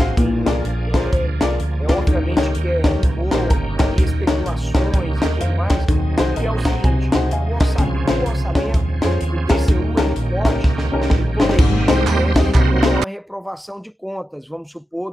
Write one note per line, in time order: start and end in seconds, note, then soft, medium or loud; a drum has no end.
0.00 0.15 A1 medium
0.00 0.16 F#3 medium
0.00 0.16 C4 medium
0.00 0.16 D#4 medium
0.00 0.12 F#4 medium
0.00 0.12 G#4 medium
0.00 2.04 G#4 medium
0.00 0.13 C5 medium
0.00 0.13 F5 medium
0.17 0.42 A#1 loud
0.17 0.90 A#2 medium
0.17 2.06 F3 medium
0.17 5.84 A#3 medium
0.17 2.06 D4 medium
0.17 kick loud
0.17 closed hi-hat loud
0.45 0.62 C2 medium
0.45 0.59 F4 medium
0.45 0.60 G#4 medium
0.45 0.60 A#4 medium
0.45 0.60 D5 medium
0.45 snare loud
0.45 closed hi-hat medium
0.65 1.05 A#1 medium
0.65 closed hi-hat medium
0.93 1.07 F4 medium
0.93 1.07 G#4 medium
0.93 1.08 A#4 medium
0.93 1.08 C5 medium
0.93 kick medium
0.93 snare loud
0.93 closed hi-hat medium
1.13 1.38 D2 medium
1.13 kick medium
1.13 closed hi-hat medium
1.41 1.58 C2 medium
1.41 1.54 F4 medium
1.41 1.55 G#4 medium
1.41 1.55 A#4 medium
1.41 1.55 D5 medium
1.41 snare loud
1.41 closed hi-hat medium
1.60 2.00 D2 medium
1.60 closed hi-hat medium
1.88 2.02 F4 medium
1.88 2.03 G#4 medium
1.88 2.03 A#4 medium
1.88 2.03 D5 medium
1.88 kick medium
1.88 snare loud
1.88 closed hi-hat medium
2.07 2.33 D#2 medium
2.07 2.80 D#3 medium
2.07 5.84 D#3 medium
2.07 5.84 C#4 medium
2.07 5.84 G4 medium
2.07 kick loud
2.07 closed hi-hat medium
2.36 2.53 C#2 medium
2.36 2.50 D#4 medium
2.36 2.50 G4 medium
2.36 2.51 A#4 medium
2.36 2.51 C#5 medium
2.36 snare loud
2.36 closed hi-hat medium
2.55 2.96 D#2 medium
2.55 closed hi-hat medium
2.84 2.97 D#4 medium
2.84 2.98 G4 medium
2.84 2.98 A#4 medium
2.84 2.99 C#5 medium
2.84 kick medium
2.84 snare loud
2.84 closed hi-hat medium
3.03 3.28 C#2 medium
3.03 kick medium
3.03 closed hi-hat medium
3.31 3.48 A#1 medium
3.31 3.45 D#4 medium
3.31 3.45 G4 medium
3.31 3.46 A#4 medium
3.31 3.46 C5 medium
3.31 snare loud
3.31 closed hi-hat medium
3.50 3.91 G1 medium
3.50 3.78 A#5 medium
3.50 kick medium
3.50 closed hi-hat medium
3.79 3.93 D#4 medium
3.79 3.93 G4 medium
3.79 3.93 A#4 medium
3.79 3.93 C#5 medium
3.79 3.97 D#5 medium
3.79 kick medium
3.79 snare loud
3.79 closed hi-hat medium
3.98 4.23 D#2 medium
3.98 4.71 D#3 medium
3.98 kick loud
3.98 closed hi-hat medium
4.27 4.43 C#2 medium
4.27 4.40 D#4 medium
4.27 4.40 G4 medium
4.27 4.41 A#4 medium
4.27 4.41 C#5 medium
4.27 snare loud
4.27 closed hi-hat medium
4.46 4.71 A#1 medium
4.46 closed hi-hat medium
4.74 4.90 C2 medium
4.74 4.88 D#4 medium
4.74 4.88 G4 medium
4.74 4.88 A#4 medium
4.74 4.88 C#5 medium
4.74 kick medium
4.74 snare loud
4.74 closed hi-hat medium
4.94 5.18 C#2 medium
4.94 kick medium
4.94 closed hi-hat medium
5.22 5.39 D#2 medium
5.22 5.40 A#4 medium
5.22 5.40 D#5 medium
5.22 snare loud
5.22 closed hi-hat medium
5.41 5.67 F2 medium
5.41 5.69 C5 medium
5.41 5.69 F5 medium
5.41 closed hi-hat medium
5.70 5.86 D2 medium
5.70 6.16 C#5 medium
5.70 6.15 G5 medium
5.70 kick loud
5.70 snare loud
5.70 closed hi-hat medium
5.88 6.13 D#2 medium
5.88 6.61 D#3 medium
5.88 7.77 F#3 medium
5.88 9.65 C4 medium
5.88 6.82 D#4 medium
5.88 9.65 G#4 medium
5.88 kick loud
5.88 closed hi-hat medium
6.17 6.34 C2 medium
6.17 6.31 D#4 medium
6.17 6.31 F#4 medium
6.17 6.31 G#4 medium
6.17 6.32 C5 medium
6.17 snare loud
6.17 closed hi-hat medium
6.36 6.77 A#1 medium
6.36 6.64 A#4 medium
6.36 6.64 D#5 medium
6.36 closed hi-hat medium
6.65 7.11 C5 medium
6.65 7.10 F#5 medium
6.65 6.82 A#5 medium
6.65 kick medium
6.65 snare loud
6.65 closed hi-hat medium
6.84 7.09 C2 medium
6.84 7.57 C3 medium
6.84 7.78 D#4 medium
6.84 7.11 G#5 medium
6.84 kick medium
6.84 closed hi-hat medium
7.12 7.29 C#2 medium
7.12 7.26 D#4 medium
7.12 7.26 F#4 medium
7.12 7.27 G#4 medium
7.12 7.27 C5 medium
7.12 7.30 F#5 medium
7.12 snare loud
7.12 closed hi-hat medium
7.31 7.56 D#2 medium
7.31 7.59 D#5 soft
7.31 7.59 F5 medium
7.31 7.60 G#5 medium
7.31 closed hi-hat medium
7.60 7.76 C2 medium
7.60 8.06 A#4 medium
7.60 7.77 D#5 medium
7.60 kick loud
7.60 snare loud
7.60 closed hi-hat medium
7.78 8.03 C#2 loud
7.78 8.52 C#3 medium
7.78 9.67 F3 medium
7.78 11.56 C#4 medium
7.78 kick loud
7.78 closed hi-hat medium
8.07 8.24 A#1 medium
8.07 8.21 C#4 medium
8.07 8.21 F4 medium
8.07 8.21 G#4 medium
8.07 8.22 C5 medium
8.07 snare loud
8.07 closed hi-hat medium
8.26 8.51 C2 medium
8.26 closed hi-hat medium
8.55 8.71 C#2 medium
8.55 8.68 C#4 medium
8.55 8.69 F4 medium
8.55 8.69 G#4 medium
8.55 8.69 C#5 medium
8.55 kick medium
8.55 snare loud
8.55 closed hi-hat medium
8.74 8.99 D#2 medium
8.74 kick medium
8.74 closed hi-hat medium
9.02 9.19 F2 medium
9.02 9.16 C#4 medium
9.02 9.16 F4 medium
9.02 9.17 G#4 medium
9.02 9.17 C5 medium
9.02 snare loud
9.02 closed hi-hat medium
9.21 9.46 D#2 medium
9.21 closed hi-hat medium
9.49 9.66 D2 medium
9.49 9.63 C#4 medium
9.49 9.64 F4 medium
9.49 9.64 G#4 medium
9.49 9.64 A#4 medium
9.49 kick loud
9.49 snare loud
9.49 closed hi-hat medium
9.68 9.94 D#2 loud
9.68 10.42 D#3 medium
9.68 11.57 D#3 medium
9.68 11.57 A#3 medium
9.68 11.57 G4 medium
9.68 kick loud
9.68 closed hi-hat medium
9.97 10.14 C#2 medium
9.97 10.11 C#4 medium
9.97 10.11 D#4 medium
9.97 10.12 G4 medium
9.97 10.12 A#4 medium
9.97 snare loud
9.97 closed hi-hat medium
10.16 10.57 A#1 medium
10.16 closed hi-hat medium
10.44 10.58 C#4 medium
10.44 10.59 D#4 medium
10.44 10.59 G4 medium
10.44 10.59 A#4 medium
10.44 kick medium
10.44 snare loud
10.44 closed hi-hat medium
10.64 10.89 C#2 medium
10.64 kick medium
10.64 snare soft
10.78 snare soft
10.92 11.09 C2 medium
10.92 11.06 C#4 medium
10.92 11.06 D#4 medium
10.92 11.06 G4 medium
10.92 11.07 A#4 medium
11.02 snare medium
11.10 11.37 A#1 medium
11.10 kick medium
11.10 snare medium
11.40 11.56 G1 medium
11.40 11.54 C#4 medium
11.40 11.54 D#4 medium
11.40 11.54 G4 medium
11.40 11.55 C5 medium
11.40 snare loud
11.49 snare medium
11.58 11.84 G#1 loud
11.58 12.32 G#2 medium
11.58 12.32 G3 medium
11.58 12.32 A#3 medium
11.58 12.33 C4 medium
11.58 kick loud
11.58 crash loud
11.58 tambourine medium
11.88 12.04 C2 loud
11.88 12.01 C4 medium
11.88 12.01 D#4 medium
11.88 12.02 G4 medium
11.88 12.50 G4 medium
11.88 12.02 G#4 medium
11.88 12.51 C5 medium
11.88 12.02 C5 medium
11.88 12.33 D#5 loud
11.88 snare loud
11.88 ride medium
11.88 tambourine medium
12.07 12.47 D#2 medium
12.07 clap medium
12.07 ride medium
12.07 tambourine medium
12.36 12.49 C4 medium
12.36 12.49 D#4 medium
12.36 12.49 G4 medium
12.36 12.50 G#4 medium
12.36 12.50 D#5 medium
12.36 kick medium
12.36 snare loud
12.36 ride soft
12.36 tambourine medium
12.54 12.95 C2 loud
12.54 13.04 C3 medium
12.54 13.04 F#3 medium
12.54 13.04 A#3 medium
12.54 13.04 C4 medium
12.54 12.83 D#4 medium
12.54 12.84 F#4 medium
12.54 12.85 C5 loud
12.54 kick medium
12.54 clap medium
12.54 ride medium
12.54 tambourine medium
12.83 12.97 C4 medium
12.83 12.97 D#4 medium
12.83 13.04 D#4 medium
12.83 12.97 F#4 medium
12.83 13.04 F#4 medium
12.83 12.97 G#4 medium
12.83 13.04 A#4 loud
12.83 12.98 C5 medium
12.83 snare loud
12.83 ride medium
12.83 tambourine medium